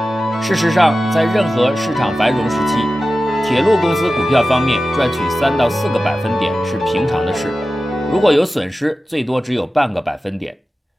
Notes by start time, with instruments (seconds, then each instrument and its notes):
Already playing: cello A2, viola E4, violin C#5 A5
0.19 violin B5
0.32 viola E4, violin E5 C#6
0.60 violin E5
0.88 violin F#5
1.40 violin E5
1.65 violin C#5
1.93 cello D2, viola F#4, violin D5 B5
2.22 violin A5
2.47 violin E5 B5
2.73 violin D5
3.01 viola A4, violin F#5 A5
3.27 viola G#4, violin E5
3.55 cello F#2, viola F#4
3.83 viola A4, violin D6
4.09 cello E2, viola G#4, violin D5
4.38 viola F#4, violin B4
4.93 violin C#6
5.18 viola G#4, violin B5
5.44 violin A5
5.70 cello G#2, viola B4, violin C#5 G#5
6.00 violin D5
6.25 cello F#2, viola A4, violin C#5 A5
6.53 violin B5
6.80 cello E2, violin A4 A5, viola A4
6.96 violin G#5
7.07 violin F#5
7.34 cello D2, viola G#4, violin B4 E5
7.62 violin D5
7.89 viola F#4, violin F#5
8.19 viola B4